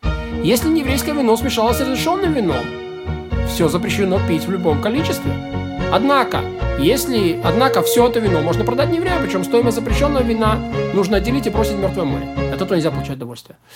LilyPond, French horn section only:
\new Staff \with { instrumentName = "French horn section" } { \time 6/8 \key ees \minor \tempo 4. = 73 bes2. | ees'4. ges'4. | bes2. | des'4. ges'4. |
r4. bes'4. | f'4. des'4. | bes4. aes4. | des'2~ des'8 r8 | }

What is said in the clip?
Если не еврейское вино смешалось с разрешенным вином, все запрещено пить в любом количестве. Однако, если, однако, все это вино можно продать не еврею, причем стоимость запрещенного вина нужно отделить и бросить в Мертвое море. От этого нельзя получать удовольствие.